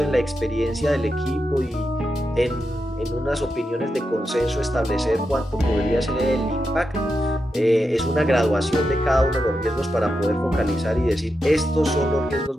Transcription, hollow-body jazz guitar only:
0.00 0.19 G#3 medium
0.00 0.19 D4 medium
0.00 0.20 G4 medium
2.00 2.57 D#3 medium
2.00 2.57 A#3 soft
2.00 2.57 C#4 medium
2.00 2.58 G#4 medium
3.80 4.37 F#3 medium
3.80 4.37 A#3 medium
3.80 4.37 E4 soft
3.80 4.38 G#4 medium
5.59 6.16 D#3 medium
5.59 6.17 C#4 medium
6.19 6.46 F#3 medium
6.19 6.47 A3 medium
6.19 6.47 E4 medium
6.19 6.47 G#4 medium
6.94 7.07 G3 medium
6.94 7.07 A3 medium
6.94 7.08 D#4 medium
8.28 8.41 E3 medium
8.28 8.42 G3 medium
8.28 8.42 D4 medium
8.28 8.42 F#4 medium
8.73 8.86 E3 medium
8.73 8.86 G3 medium
8.73 8.87 D4 medium
8.73 8.87 F#4 medium
10.06 10.20 F3 medium
10.06 10.20 B3 medium
10.06 10.21 D#4 medium
10.06 10.21 G#4 medium
10.52 10.65 E3 medium
10.52 10.65 G#3 medium
10.52 10.66 D4 medium
10.52 10.66 F#4 medium
12.01 12.48 D#3 medium
12.01 12.48 A#3 medium
12.01 12.48 C#4 medium
12.01 12.48 F#4 medium

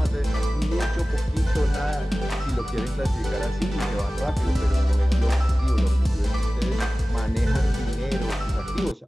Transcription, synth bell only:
0.34 0.40 D6 medium
0.43 0.49 D6 medium
0.80 1.09 G6 medium
1.47 1.59 G6 medium
2.40 2.46 E6 medium
2.49 2.55 E6 medium
2.59 2.65 D6 loud
2.68 2.74 D6 medium
3.05 3.19 A5 medium
3.99 4.13 D6 medium
4.28 4.41 A5 loud
5.40 5.46 E6 medium
5.49 5.56 E6 medium
5.59 5.65 D6 loud
5.68 5.74 D6 medium
6.34 6.40 D6 medium
6.43 6.49 D6 medium
6.80 7.09 G6 medium
7.47 7.59 G6 medium
8.40 8.46 E6 medium
8.49 8.56 E6 medium
8.59 8.65 D6 loud
8.68 8.74 D6 medium

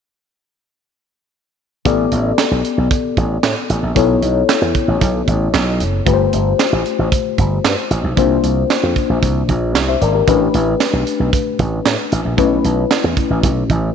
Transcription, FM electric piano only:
1.85 3.92 B3 medium
1.85 3.92 G4 medium
1.85 3.92 A4 medium
1.85 3.93 D5 medium
3.95 6.02 B3 medium
3.95 6.02 E4 medium
3.95 6.03 A4 medium
3.95 6.03 C#5 medium
6.06 8.13 A3 medium
6.06 8.13 F4 medium
6.06 8.13 G4 medium
6.06 6.13 B4 medium
6.14 8.17 C5 medium
8.17 10.23 A#3 medium
8.17 10.24 D4 medium
8.17 10.24 F4 medium
8.17 9.72 C5 medium
9.88 10.01 C5 medium
9.88 10.01 E5 medium
10.02 10.13 A#4 medium
10.02 10.14 D5 medium
10.15 10.27 G4 soft
10.15 10.40 A#4 medium
10.27 12.34 A3 medium
10.27 12.34 D4 medium
10.27 12.34 G4 medium
10.27 12.35 B4 medium
12.37 13.94 A3 medium
12.37 13.94 C#4 medium
12.37 13.94 E4 medium
12.37 13.93 B4 medium

